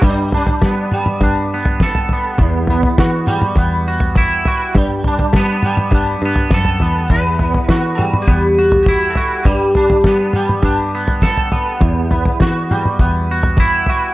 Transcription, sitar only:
0.09 0.36 D4 medium
0.37 0.90 D4 medium
7.10 7.71 B4 medium
7.71 7.95 A4 medium
7.95 8.03 A4 medium
8.22 8.82 G4 medium
8.83 9.10 F#4 medium
9.10 9.43 A4 medium
9.43 11.47 G4 medium

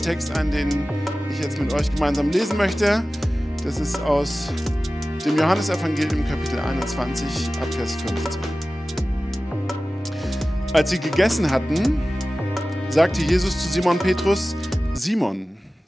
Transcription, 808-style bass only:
0.00 0.34 D#2 loud
0.35 0.88 C2 loud
0.89 1.59 G2 loud
1.61 2.31 C2 loud
2.51 3.21 D#2 loud
3.23 3.75 D#2 medium
3.76 4.47 A#1 loud
4.48 5.19 D#2 loud
5.38 6.09 G2 medium
6.10 6.62 D#2 loud
6.64 7.34 A#1 loud
7.36 8.06 D#2 medium
8.08 8.96 D#2 loud
8.97 9.50 C2 loud
9.51 10.22 G2 loud
10.23 10.94 C2 loud
11.13 11.84 D#2 loud
11.85 12.37 C2 loud
12.39 13.09 G2 loud
13.11 13.81 C2 loud
14.00 14.71 D#2 loud
14.72 14.98 D#2 loud

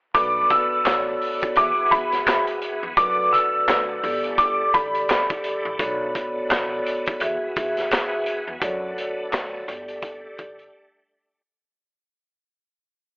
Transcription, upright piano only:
0.14 0.46 D6 loud
0.51 1.52 E6 medium
1.57 1.88 D6 medium
1.91 2.44 B5 medium
2.97 3.29 D6 loud
3.32 4.34 E6 medium
4.38 4.70 D6 medium
4.74 5.26 B5 medium

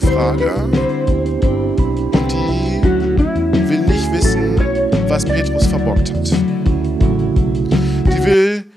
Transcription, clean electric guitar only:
0.07 0.38 C5 loud
0.40 0.50 B4 medium
0.77 2.11 C5 medium
2.85 3.18 F#4 medium
3.19 3.84 E4 medium
3.89 4.24 G#4 medium
4.25 4.59 A4 loud
4.60 5.29 C#5 loud
5.30 8.03 D5 medium
8.07 8.34 F#4 medium

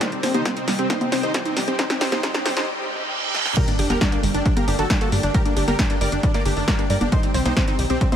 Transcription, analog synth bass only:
3.79 3.86 G1 medium
3.90 3.97 G1 medium
4.23 4.31 G1 loud
4.34 4.42 G1 medium
4.68 4.75 G1 loud
4.79 4.86 G1 medium
5.12 5.20 G2 medium
5.23 5.31 G1 medium
5.57 5.64 G1 medium
5.68 5.75 G1 medium
6.01 6.08 G1 loud
6.12 6.20 G1 medium
6.45 6.53 G1 loud
6.57 6.64 G1 medium
6.90 6.97 G2 medium
7.01 7.08 G1 medium
7.34 7.42 C2 medium
7.45 7.53 C2 medium
7.79 7.86 C2 loud
7.90 7.97 C2 medium

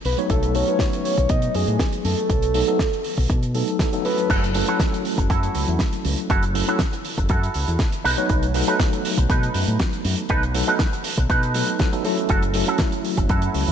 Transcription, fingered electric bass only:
0.05 0.14 B1 medium
0.30 0.62 B1 medium
1.18 1.26 B1 medium
1.30 1.47 B2 medium
1.55 1.64 F#2 medium
1.68 1.76 A2 medium
2.05 2.14 F#2 medium
2.30 2.61 B1 medium
3.18 3.26 B1 medium
3.30 3.61 B2 medium
4.30 4.62 F#1 medium
5.18 5.26 F#1 medium
5.30 5.48 F#2 medium
5.55 5.64 C#2 medium
5.68 5.76 E2 medium
6.05 6.14 C#2 medium
6.30 6.62 F#1 medium
7.18 7.26 F#1 medium
7.30 7.47 F#2 medium
7.55 7.64 C#2 medium
7.68 7.76 E2 loud
8.05 8.14 B1 medium
8.30 8.61 B1 medium
9.18 9.26 B1 medium
9.30 9.47 B2 medium
9.55 9.64 F#2 medium
9.68 9.76 A2 loud
10.05 10.14 F#2 medium
10.30 10.61 B1 medium
11.18 11.26 B1 medium
11.30 11.62 B2 medium
12.30 12.61 F#1 medium
13.18 13.26 F#1 medium
13.30 13.47 F#2 loud
13.54 13.64 C#2 medium
13.68 13.72 E2 loud

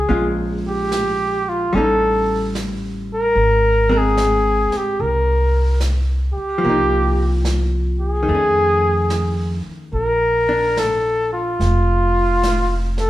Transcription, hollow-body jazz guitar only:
0.09 1.72 G#3 soft
0.09 1.73 C#4 soft
0.09 1.73 F4 soft
1.73 3.35 G3 soft
1.73 3.37 C#4 soft
1.77 3.37 D#4 soft
3.89 6.58 G#3 soft
3.89 6.62 C4 soft
3.89 6.63 A#4 soft
6.58 8.22 F3 soft
6.65 8.28 A#3 soft
6.69 8.31 D#4 soft
8.23 9.91 D#3 soft
8.29 9.94 A3 soft
8.35 9.97 C#4 soft
10.49 13.10 D4 soft

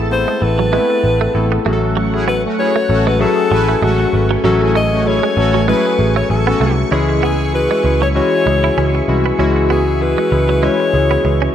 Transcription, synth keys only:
0.00 0.11 A3 loud
0.00 0.11 B3 loud
0.00 0.11 C4 loud
0.00 0.12 E4 loud
0.00 1.66 G#4 medium
0.00 0.12 A4 loud
0.00 0.73 B4 medium
0.11 0.34 A3 medium
0.11 0.34 B3 medium
0.11 0.34 C4 medium
0.11 0.34 E4 medium
0.11 0.35 A4 medium
0.41 0.65 A3 medium
0.41 0.65 B3 medium
0.41 0.65 C4 medium
0.41 0.65 E4 medium
0.41 0.65 A4 medium
0.72 0.96 A3 medium
0.72 0.96 B3 medium
0.72 0.96 C4 medium
0.72 0.96 E4 medium
0.72 0.96 B4 loud
1.03 1.27 A3 medium
1.03 1.27 B3 medium
1.03 1.27 C4 medium
1.03 1.27 E4 medium
1.03 1.27 B4 medium
1.34 1.58 A3 medium
1.34 1.58 B3 medium
1.34 1.58 C4 medium
1.34 1.58 E4 medium
1.34 1.58 A4 medium
1.65 2.16 F#3 medium
1.65 2.16 A3 medium
1.65 2.16 C#4 medium
1.65 2.17 F#4 medium
1.65 1.73 G#4 medium
1.73 2.20 A4 loud
2.27 2.50 F#3 medium
2.27 2.51 A3 medium
2.27 2.51 C#4 medium
2.27 2.51 F#4 medium
2.27 2.51 A4 medium
2.58 2.81 F#3 medium
2.58 2.82 A3 medium
2.58 2.82 C#4 medium
2.58 2.82 F#4 medium
2.58 2.82 B4 medium
2.89 3.12 F#3 medium
2.89 3.13 A3 medium
2.89 3.13 C#4 medium
2.89 3.13 F#4 medium
2.89 3.13 A4 medium
3.20 3.43 F#3 loud
3.20 3.43 A3 medium
3.20 3.43 C#4 medium
3.20 3.44 F#4 medium
3.20 3.44 G#4 loud
3.51 3.74 F#3 medium
3.51 3.74 A3 medium
3.51 3.74 C#4 medium
3.51 3.75 F#4 medium
3.51 3.75 G#4 medium
3.82 4.05 F#3 medium
3.82 4.05 A3 medium
3.82 4.05 C#4 medium
3.82 4.06 F#4 medium
3.82 4.06 A4 medium
4.13 4.36 F#3 medium
4.13 4.36 A3 medium
4.13 4.36 C#4 medium
4.13 4.36 F#4 medium
4.13 4.37 B4 medium
4.44 4.67 F#3 loud
4.44 4.67 A3 loud
4.44 4.67 C#4 loud
4.44 4.67 F#4 loud
4.44 4.68 A4 loud
4.75 4.98 F#3 medium
4.75 4.98 A3 medium
4.75 4.98 C#4 medium
4.75 4.98 F#4 medium
4.75 4.99 A4 medium
5.05 5.29 F#3 medium
5.05 5.29 A3 medium
5.05 5.29 C#4 medium
5.05 5.29 F#4 medium
5.05 5.29 A4 medium
5.36 5.60 F#3 medium
5.36 5.60 A3 medium
5.36 5.60 C#4 medium
5.36 5.60 F#4 medium
5.36 5.60 B4 medium
5.67 5.91 F#3 medium
5.67 5.91 A3 medium
5.67 5.91 C#4 medium
5.67 5.91 F#4 medium
5.67 5.91 B4 loud
5.98 6.22 F#3 medium
5.98 6.22 A3 medium
5.98 6.22 C#4 medium
5.98 6.22 F#4 medium
5.98 6.22 G#4 medium
6.29 6.52 F#3 medium
6.29 6.53 A3 medium
6.29 6.53 C#4 medium
6.29 6.53 F#4 medium
6.29 6.53 A4 medium
6.60 6.83 F#3 medium
6.60 6.84 A3 medium
6.60 6.84 C#4 medium
6.60 6.84 F#4 medium
6.60 6.84 A4 medium
6.91 7.14 E3 loud
6.91 7.15 G#3 loud
6.91 7.15 C#4 loud
6.91 7.15 E4 loud
6.91 7.15 G#4 loud
7.22 7.45 E3 medium
7.22 7.46 G#3 medium
7.22 7.46 C#4 medium
7.22 7.46 E4 medium
7.22 7.46 B4 medium
7.53 7.76 E3 medium
7.53 7.76 G#3 medium
7.53 7.77 C#4 medium
7.53 7.77 E4 medium
7.53 7.77 F#4 medium
7.84 8.07 E3 medium
7.84 8.07 G#3 medium
7.84 8.07 C#4 medium
7.84 8.08 E4 medium
7.84 8.08 G#4 medium
8.15 8.38 E3 medium
8.15 8.38 G#3 medium
8.15 8.38 C#4 medium
8.15 8.39 E4 medium
8.15 8.39 F#4 loud
8.46 8.69 E3 medium
8.46 8.69 G#3 medium
8.46 8.69 C#4 medium
8.46 8.70 E4 medium
8.46 8.70 G#4 medium
8.77 9.00 E3 medium
8.77 9.00 G#3 medium
8.77 9.00 C#4 medium
8.77 9.00 E4 medium
8.77 9.01 G#4 medium
9.08 9.31 E3 medium
9.08 9.31 G#3 medium
9.08 9.31 C#4 medium
9.08 9.31 E4 medium
9.08 9.32 F#4 loud
9.39 9.62 E3 loud
9.39 9.62 G#3 loud
9.39 9.62 C#4 loud
9.39 9.62 E4 loud
9.39 9.62 F#4 loud
9.70 9.93 E3 medium
9.70 9.93 G#3 medium
9.70 9.93 C#4 medium
9.70 9.93 E4 medium
9.70 9.93 G#4 medium
10.00 10.24 E3 medium
10.00 10.24 G#3 medium
10.00 10.24 C#4 medium
10.00 10.24 E4 medium
10.00 10.24 G#4 medium
10.31 10.55 E3 medium
10.31 10.55 G#3 medium
10.31 10.55 C#4 medium
10.31 10.55 E4 medium
10.31 10.55 G#4 medium
10.62 10.86 E3 loud
10.62 10.86 G#3 medium
10.62 10.86 C#4 medium
10.62 10.86 E4 medium
10.62 10.86 B4 loud
10.93 11.16 E3 medium
10.93 11.17 G#3 medium
10.93 11.17 C#4 medium
10.93 11.17 E4 medium
10.93 11.17 G#4 medium
11.24 11.47 E3 medium
11.24 11.48 G#3 medium
11.24 11.48 C#4 medium
11.24 11.48 E4 medium
11.24 11.48 G#4 medium

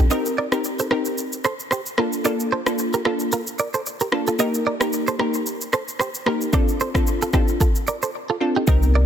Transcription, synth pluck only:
0.10 0.31 C4 medium
0.10 0.31 D#4 medium
0.10 0.31 G4 medium
0.10 0.31 A#4 loud
0.52 0.88 C4 medium
0.52 0.88 D#4 medium
0.52 0.88 G4 medium
0.52 0.88 A#4 medium
0.91 1.16 C4 medium
0.91 1.16 D#4 medium
0.91 1.16 G4 medium
0.91 1.16 A#4 medium
1.98 2.19 A#3 medium
1.98 2.19 D4 medium
1.98 2.19 F4 medium
1.98 2.19 A4 medium
2.25 2.45 A#3 medium
2.25 2.45 D4 medium
2.25 2.46 F4 medium
2.25 2.46 A4 loud
2.66 3.02 A#3 medium
2.66 3.02 D4 medium
2.66 3.02 F4 medium
2.66 3.02 A4 medium
3.05 3.30 A#3 medium
3.05 3.30 D4 medium
3.05 3.30 F4 medium
3.05 3.30 A4 medium
4.12 4.33 A#3 medium
4.12 4.33 D4 medium
4.12 4.33 F4 medium
4.12 4.33 A4 medium
4.39 4.60 A#3 medium
4.39 4.60 D#4 medium
4.39 4.60 G4 medium
4.39 4.60 A#4 loud
4.80 5.16 A#3 medium
4.80 5.16 D#4 medium
4.80 5.16 G4 medium
4.80 5.17 A#4 medium
5.19 5.44 A#3 medium
5.19 5.44 D#4 medium
5.19 5.44 G4 medium
5.19 5.44 A#4 medium
6.26 6.47 A#3 medium
6.26 6.47 D#4 medium
6.26 6.47 G4 medium
6.26 6.47 A#4 medium
6.53 6.74 C4 medium
6.53 6.74 D4 medium
6.53 6.74 F4 medium
6.53 6.74 A4 loud
6.94 7.30 C4 medium
6.94 7.31 D4 medium
6.94 7.31 F4 medium
6.94 7.31 A4 medium
7.33 7.58 C4 medium
7.33 7.58 D4 medium
7.33 7.59 F4 medium
7.33 7.59 A4 medium
8.40 8.61 C4 medium
8.40 8.61 D4 medium
8.40 8.62 F4 medium
8.40 8.62 A4 medium
8.67 8.88 C4 loud
8.67 8.88 D#4 medium
8.67 8.88 G4 medium
8.67 8.88 A#4 loud

